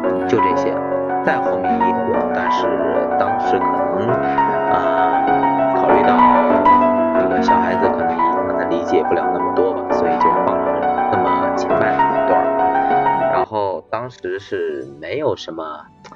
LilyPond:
<<
  \new Staff \with { instrumentName = "Grand piano" } { \time 3/4 \key b \minor \tempo 4 = 95 << { r8 b''8 r4. ais''8 | r8 b''8 r2 | r8 ais''8 r2 | r8 b''8 r16 b''8 r8. ais''8 |
r8 b''8 r2 | r8 b''8 r2 | r8 ais''8 r2 | } \\ { cis''16 fis''8 cis''16 d''16 cis''16 fis''16 g''16 cis''16 fis''8 cis''16 | d''16 fis''8 d''16 e''16 d''16 fis''16 g''16 fis''16 b''16 d''16 fis'16 | e''16 fis''8 e''16 fis''16 e''16 fis''16 g''16 fis''16 ais''16 e''16 fis'16 | d''16 fis''8 d''16 e''8 e''16 e'16 e''16 fis''8 e''16 |
d''16 fis''8 d''16 e''16 d''16 fis''16 g''16 fis''16 b''16 d''16 fis'16 | d''16 fis''8 d''16 e''16 d''16 fis''16 g''16 fis''16 b''16 d''16 fis'16 | e''16 fis''8 e''16 fis''16 e''16 fis''16 g''16 fis''16 ais''16 e''16 fis'16 | } >> }
  \new Staff \with { instrumentName = "Grand piano" } { \clef bass \time 3/4 \key b \minor \tuplet 3/2 { fis,4 cis8 } r4 \tuplet 3/2 { fis,8 ais4 } | \tuplet 3/2 { b,,4 fis,8 } r4 fis,8 r8 | \tuplet 3/2 { cis,4 cis8 } r4 cis8 r8 | \tuplet 3/2 { b,,8 b4 g,8 b4 fis,8 ais4 } |
\tuplet 3/2 { b,,4 fis,8 } r4 fis,8 r8 | \tuplet 3/2 { b,,4 fis,8 } r4 fis,8 r8 | \tuplet 3/2 { cis,4 cis8 } r4 cis8 r8 | }
>>